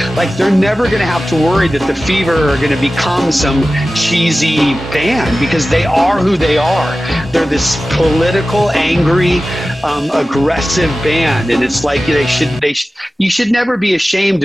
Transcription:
0.00 0.12 B0 medium
0.00 0.14 B1 loud
0.14 0.27 A1 loud
0.14 0.26 A2 medium
0.14 snare soft
0.14 open hi-hat medium
0.27 0.60 B0 medium
0.27 0.53 B1 medium
0.39 snare loud
0.39 open hi-hat medium
0.61 0.83 B0 medium
0.61 0.84 B1 medium
0.83 1.50 B1 medium
0.83 1.52 B2 loud
0.83 kick loud
0.83 open hi-hat medium
1.09 open hi-hat medium
1.54 1.65 E1 loud
1.54 1.65 E2 loud
1.54 kick loud
1.54 open hi-hat medium
1.66 1.99 B0 medium
1.66 1.92 B1 medium
1.78 snare loud
1.78 open hi-hat medium
2.00 2.33 B0 loud
2.00 2.34 B1 loud
2.00 kick loud
2.23 open hi-hat medium
2.35 2.47 D1 medium
2.35 2.47 D2 loud
2.35 kick loud
2.47 3.01 B0 medium
2.47 3.04 B1 loud
2.47 kick loud
2.47 open hi-hat medium
2.93 open hi-hat medium
3.05 3.37 B0 medium
3.05 3.31 B1 medium
3.16 snare loud
3.16 open hi-hat medium
3.39 3.61 D1 loud
3.39 3.61 D2 medium
3.39 kick loud
3.62 3.85 D1 medium
3.62 3.86 D2 loud
3.62 kick loud
3.62 open hi-hat medium
3.86 4.52 A1 loud
3.86 4.55 A2 loud
3.86 open hi-hat medium
4.32 open hi-hat medium
4.56 5.21 B0 medium
4.56 5.24 B1 loud
4.56 snare loud
4.56 open hi-hat medium
5.01 open hi-hat medium
5.25 5.67 B0 medium
5.25 5.69 B1 loud
5.25 kick loud
5.25 crash loud
5.70 5.82 A1 loud
5.70 5.82 A2 loud
5.70 kick loud
5.70 open hi-hat medium
5.82 6.15 B0 medium
5.82 6.08 B1 medium
5.94 snare loud
5.94 open hi-hat medium
6.17 6.38 B0 medium
6.17 6.40 B1 medium
6.39 7.05 B1 medium
6.39 7.08 B2 medium
6.39 kick loud
6.39 open hi-hat medium
6.64 open hi-hat loud
7.09 7.20 E1 loud
7.09 7.20 E2 medium
7.09 kick loud
7.09 open hi-hat medium
7.21 7.54 B0 medium
7.21 7.47 B1 medium
7.33 snare loud
7.33 open hi-hat medium
7.55 7.88 B0 loud
7.55 7.89 B1 loud
7.55 kick loud
7.78 open hi-hat medium
7.90 8.02 D1 medium
7.90 8.01 D2 loud
7.90 kick loud
8.01 8.56 B0 medium
8.01 8.58 B1 loud
8.01 kick loud
8.01 open hi-hat medium
8.48 open hi-hat medium
8.59 8.93 B0 medium
8.59 8.86 B1 medium
8.72 snare loud
8.72 open hi-hat medium
8.95 9.27 D1 loud
8.95 9.29 D2 medium
8.95 kick loud
9.18 open hi-hat medium
9.29 9.62 B0 medium
9.29 9.63 B1 loud
9.29 kick loud
9.42 open hi-hat medium
9.64 9.97 B0 medium
9.64 9.94 B1 medium
9.87 open hi-hat medium
10.11 snare loud
10.11 open hi-hat medium
10.33 10.55 B0 medium
10.33 10.56 B1 medium
10.56 10.80 E1 loud
10.56 10.80 E2 loud
10.56 kick loud
10.56 open hi-hat medium
10.81 11.23 B0 medium
10.81 11.25 B1 loud
10.81 kick loud
10.81 open hi-hat medium
11.26 11.38 A1 loud
11.26 11.38 A2 loud
11.26 snare soft
11.26 open hi-hat medium
11.38 11.71 B0 medium
11.38 11.64 B1 medium
11.50 snare loud
11.50 open hi-hat medium
11.73 11.94 B0 medium
11.73 11.96 B1 medium
11.96 12.60 B1 medium
11.96 12.60 B2 loud
11.96 kick medium
11.96 open hi-hat medium
12.20 open hi-hat medium

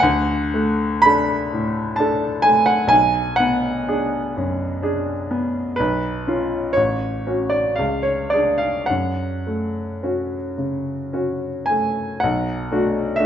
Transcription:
0.00 2.89 D2 medium
0.00 1.03 F#5 medium
0.54 1.34 A3 soft
1.02 1.49 D4 soft
1.02 1.98 B5 medium
1.06 1.49 A4 soft
1.53 2.28 A2 soft
1.96 2.42 D4 soft
1.96 2.43 A4 soft
1.96 2.45 A5 medium
2.42 2.93 A3 soft
2.42 2.68 G#5 medium
2.66 2.91 F#5 medium
2.87 5.72 B1 medium
2.87 3.38 G#5 medium
3.36 4.17 B3 soft
3.36 5.77 F#5 medium
3.88 4.32 D4 soft
3.88 4.32 G#4 soft
4.37 5.12 F#2 soft
4.83 5.26 D4 soft
4.83 5.27 G#4 soft
5.31 5.79 B3 soft
5.76 6.75 B1 soft
5.76 6.76 B4 medium
6.27 6.73 C#4 soft
6.27 6.73 F4 soft
6.73 7.76 A1 soft
6.73 7.51 C#5 medium
7.27 7.75 C#4 soft
7.27 7.75 F#4 soft
7.50 7.78 D5 medium
7.76 8.85 C#2 soft
7.76 8.04 F5 medium
8.03 8.31 C#5 medium
8.30 8.85 D4 soft
8.30 8.85 G#4 soft
8.30 8.59 D5 medium
8.58 8.88 F5 medium
8.86 12.20 F#2 soft
8.86 11.12 F#5 medium
9.47 10.36 A3 soft
10.03 10.54 C#4 soft
10.03 10.55 F#4 soft
10.58 11.47 C#3 soft
11.13 11.66 C#4 soft
11.13 11.66 F#4 soft
11.66 12.23 A3 soft
11.66 12.21 G#5 medium
12.20 12.71 B1 medium
12.20 13.18 F#5 medium
12.72 13.15 A3 soft
12.72 13.15 D4 soft
12.72 13.16 F#4 soft
13.16 13.25 A3 soft
13.16 13.25 D4 soft
13.16 13.25 E5 medium
13.20 13.25 F#4 soft

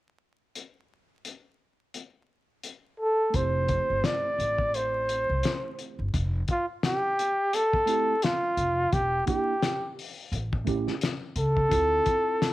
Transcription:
0.56 closed hi-hat soft
1.25 closed hi-hat soft
1.94 closed hi-hat soft
2.64 closed hi-hat soft
3.00 3.37 A4 medium
3.30 3.77 F1 loud
3.30 6.07 A3 medium
3.30 6.09 C4 soft
3.30 closed hi-hat medium
3.34 6.10 E4 soft
3.34 6.11 G4 soft
3.34 4.07 C5 medium
3.34 kick medium
3.68 kick medium
3.68 closed hi-hat medium
3.90 4.01 G1 medium
4.04 4.76 D5 loud
4.04 snare loud
4.04 closed hi-hat medium
4.39 5.25 A1 medium
4.39 closed hi-hat medium
4.58 kick medium
4.74 5.79 C5 medium
4.74 closed hi-hat medium
5.09 closed hi-hat medium
5.29 5.40 C2 medium
5.43 snare loud
5.43 closed hi-hat medium
5.79 closed hi-hat medium
5.99 6.10 G1 medium
6.14 6.41 F1 loud
6.14 kick loud
6.14 closed hi-hat medium
6.48 6.66 F4 medium
6.48 kick medium
6.48 closed hi-hat medium
6.83 7.56 G4 loud
6.83 snare loud
6.83 closed hi-hat medium
7.19 closed hi-hat medium
7.53 8.25 A4 loud
7.53 closed hi-hat loud
7.73 kick medium
7.86 8.13 A3 medium
7.86 8.14 C4 medium
7.86 8.14 E4 medium
7.86 8.15 G4 medium
7.86 closed hi-hat medium
8.22 8.94 F4 medium
8.22 snare loud
8.22 closed hi-hat loud
8.57 8.84 F1 medium
8.57 closed hi-hat medium
8.92 9.19 E1 medium
8.92 9.26 G4 loud
8.92 kick loud
8.92 closed hi-hat medium
9.26 9.53 A#3 medium
9.26 9.53 D4 medium
9.26 9.54 E4 medium
9.26 9.93 G4 medium
9.26 9.55 G4 medium
9.26 kick medium
9.26 closed hi-hat medium
9.63 snare loud
9.63 closed hi-hat medium
9.99 open hi-hat medium
10.32 10.86 A1 medium
10.32 closed hi-hat medium
10.53 kick medium
10.65 10.92 A3 medium
10.65 10.93 C#4 medium
10.65 10.93 E4 medium
10.65 10.94 G4 medium
10.65 kick loud
10.65 closed hi-hat medium
10.88 snare soft
11.01 snare loud
11.01 closed hi-hat medium
11.36 11.63 C#2 medium
11.36 12.52 A4 loud
11.36 closed hi-hat medium
11.57 kick medium
11.69 11.98 D2 medium
11.69 12.52 C4 medium
11.69 12.52 E4 soft
11.69 12.52 F4 soft
11.69 12.52 A4 medium
11.69 kick loud
11.69 closed hi-hat medium
12.06 kick medium
12.06 closed hi-hat medium
12.42 snare loud
12.42 closed hi-hat medium

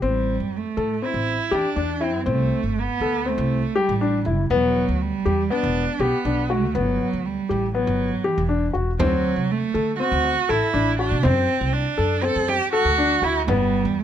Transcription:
0.02 0.37 A1 medium
0.02 0.57 G3 medium
0.02 0.34 C4 medium
0.40 0.63 F#2 medium
0.56 1.07 A3 medium
0.77 1.00 A2 medium
0.77 0.93 A4 medium
1.02 1.34 C4 medium
1.02 1.56 E4 medium
1.14 1.37 A1 medium
1.51 1.63 E2 medium
1.51 2.05 D4 medium
1.51 1.68 G4 medium
1.76 2.14 E2 medium
1.76 1.92 D4 medium
2.01 2.27 C4 medium
2.01 2.17 E4 medium
2.14 2.28 F#2 medium
2.26 2.49 C2 medium
2.26 2.79 A3 medium
2.26 2.58 C4 medium
2.63 2.87 G1 medium
2.78 3.30 B3 medium
3.00 3.35 D2 medium
3.00 3.17 A4 medium
3.26 3.80 A3 medium
3.26 3.58 C4 medium
3.38 3.61 C2 loud
3.76 4.33 G3 medium
3.76 3.92 G4 loud
3.89 4.26 A1 medium
4.01 4.17 D4 medium
4.25 4.48 F#1 medium
4.25 4.42 E4 medium
4.50 4.85 E1 medium
4.50 5.03 F#3 medium
4.50 4.83 B3 loud
4.89 5.11 D2 medium
5.01 5.53 G3 loud
5.25 5.49 E2 medium
5.25 5.42 G4 medium
5.50 5.82 B3 medium
5.50 6.03 D4 medium
5.63 5.86 E1 loud
6.00 6.11 B1 medium
6.00 6.53 B3 medium
6.00 6.16 G4 medium
6.25 6.62 B1 medium
6.25 6.41 D4 medium
6.50 6.77 A3 medium
6.50 6.66 F#4 medium
6.62 6.76 D2 medium
6.75 6.98 G1 medium
6.75 7.27 F#3 medium
6.75 7.07 B3 medium
7.13 7.36 D2 medium
7.26 7.75 G3 medium
7.49 7.84 A1 medium
7.49 7.66 G4 medium
7.75 8.27 F#3 medium
7.75 8.07 B3 medium
7.87 8.10 G1 medium
8.24 8.81 E3 medium
8.24 8.40 G4 medium
8.38 8.72 E1 medium
8.49 8.65 D4 medium
8.73 8.97 E1 medium
8.73 8.90 F#4 medium
8.99 9.34 D2 medium
8.99 9.52 F#3 loud
8.99 9.31 C4 loud
8.99 frame drum medium
9.36 9.59 C3 medium
9.51 9.99 A3 loud
9.74 9.97 D3 medium
9.74 9.90 A4 medium
9.74 frame drum soft
9.99 10.31 C4 medium
9.99 10.51 F#4 loud
10.12 10.35 D2 medium
10.24 frame drum soft
10.49 10.61 A1 medium
10.49 10.99 E4 loud
10.49 10.65 A4 medium
10.73 11.13 A1 medium
10.73 10.90 D4 medium
10.99 11.25 D4 loud
10.99 11.15 F#4 medium
10.99 frame drum soft
11.12 11.26 C3 medium
11.23 11.47 F#2 medium
11.23 11.55 C4 medium
11.23 11.75 C4 loud
11.23 frame drum medium
11.61 11.84 C2 medium
11.73 12.25 D4 medium
11.98 12.33 F#2 medium
11.98 12.14 A4 medium
11.98 frame drum soft
12.22 12.54 C4 medium
12.22 12.50 A4 loud
12.36 12.59 F#2 medium
12.48 12.73 G4 loud
12.48 frame drum medium
12.73 13.25 F#4 loud
12.73 12.89 A4 medium
12.85 13.20 D2 medium
12.98 13.14 D4 medium
13.22 13.45 D2 medium
13.22 13.47 E4 loud
13.22 13.39 F#4 medium
13.48 13.82 G1 loud
13.48 14.00 G3 loud
13.48 13.80 B3 loud
13.48 frame drum medium
13.85 14.03 E2 medium
13.99 14.03 A3 loud

